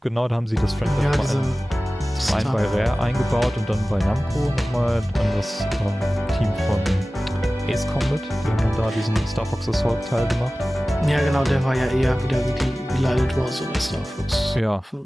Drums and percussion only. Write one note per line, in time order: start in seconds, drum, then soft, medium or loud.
0.57 kick medium
0.57 closed hi-hat medium
0.73 closed hi-hat soft
0.86 open hi-hat medium
1.01 closed hi-hat medium
1.14 kick loud
1.14 snare loud
1.14 clap medium
1.14 closed hi-hat medium
1.29 closed hi-hat soft
1.43 open hi-hat medium
1.58 closed hi-hat soft
1.71 kick loud
1.71 closed hi-hat medium
1.86 closed hi-hat soft
2.00 open hi-hat medium
2.15 closed hi-hat medium
2.28 kick medium
2.28 snare loud
2.28 clap medium
2.28 closed hi-hat medium
2.44 closed hi-hat soft
2.58 open hi-hat medium
2.73 closed hi-hat soft
2.86 kick medium
2.86 closed hi-hat medium
3.01 closed hi-hat soft
3.14 open hi-hat medium
3.29 closed hi-hat medium
3.43 kick loud
3.43 snare loud
3.43 clap medium
3.43 closed hi-hat medium
3.58 closed hi-hat soft
3.72 open hi-hat medium
3.88 closed hi-hat soft
4.00 kick loud
4.00 closed hi-hat medium
4.16 closed hi-hat soft
4.30 open hi-hat medium
4.45 closed hi-hat medium
4.58 kick loud
4.58 snare loud
4.58 clap medium
4.58 closed hi-hat medium
4.74 closed hi-hat soft
4.88 open hi-hat medium
5.02 closed hi-hat soft
5.15 kick loud
5.15 crash medium
5.31 closed hi-hat soft
5.44 open hi-hat medium
5.59 closed hi-hat medium
5.72 kick loud
5.72 snare loud
5.72 clap medium
5.72 closed hi-hat medium
5.88 closed hi-hat soft
6.01 open hi-hat medium
6.16 closed hi-hat soft
6.29 kick loud
6.29 closed hi-hat medium
6.44 closed hi-hat soft
6.58 open hi-hat medium
6.73 closed hi-hat medium
6.86 kick loud
6.86 snare loud
6.86 clap medium
6.86 closed hi-hat medium
7.01 closed hi-hat soft
7.15 open hi-hat medium
7.30 closed hi-hat soft
7.44 kick loud
7.44 closed hi-hat medium
7.59 closed hi-hat soft
7.73 open hi-hat medium
7.88 closed hi-hat medium
8.01 kick medium
8.01 snare medium
8.01 clap medium
8.01 closed hi-hat medium
8.17 closed hi-hat soft
8.30 open hi-hat medium
8.46 closed hi-hat soft
8.59 kick loud
8.59 closed hi-hat medium
8.73 closed hi-hat soft
8.88 open hi-hat medium
9.02 closed hi-hat medium
9.16 kick loud
9.16 snare loud
9.16 clap medium
9.16 closed hi-hat medium
9.31 closed hi-hat soft
9.45 open hi-hat medium
9.60 closed hi-hat soft
9.74 kick loud
9.74 closed hi-hat medium
9.89 closed hi-hat soft
10.02 open hi-hat medium
10.17 closed hi-hat medium
10.31 kick loud
10.31 snare loud
10.31 clap medium
10.31 closed hi-hat medium
10.46 closed hi-hat soft
10.60 open hi-hat medium
10.76 closed hi-hat soft
10.88 kick loud
10.88 closed hi-hat medium
11.03 closed hi-hat soft
11.17 open hi-hat medium
11.33 closed hi-hat medium
11.46 kick loud
11.46 snare loud
11.46 clap medium
11.46 closed hi-hat medium
11.61 closed hi-hat soft
11.75 open hi-hat medium
11.90 closed hi-hat soft
12.03 kick loud
12.03 closed hi-hat medium
12.19 closed hi-hat soft
12.32 open hi-hat medium
12.47 closed hi-hat medium
12.60 kick loud
12.60 snare loud
12.60 clap medium
12.60 closed hi-hat medium
12.76 closed hi-hat soft
12.89 open hi-hat medium
13.05 closed hi-hat soft
13.18 kick loud
13.18 closed hi-hat medium
13.32 closed hi-hat soft
13.47 open hi-hat medium
13.62 closed hi-hat medium
13.75 kick loud
13.75 snare loud
13.75 clap medium
13.75 closed hi-hat medium
13.90 closed hi-hat soft
14.04 open hi-hat medium
14.20 closed hi-hat soft
14.32 kick loud
14.32 closed hi-hat medium
14.48 closed hi-hat soft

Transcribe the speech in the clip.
Genau, da haben sie das Franchise Ja, mal ein, zum Star- einen bei Rare eingebaut und dann bei Namco nochmal an das ähm, Team von Ace Combat. Die haben dann da diesen Star Fox Assault Teil gemacht. Ja, genau, der war ja eher wieder wie die, wie Light Wars oder Star Fox. Ja.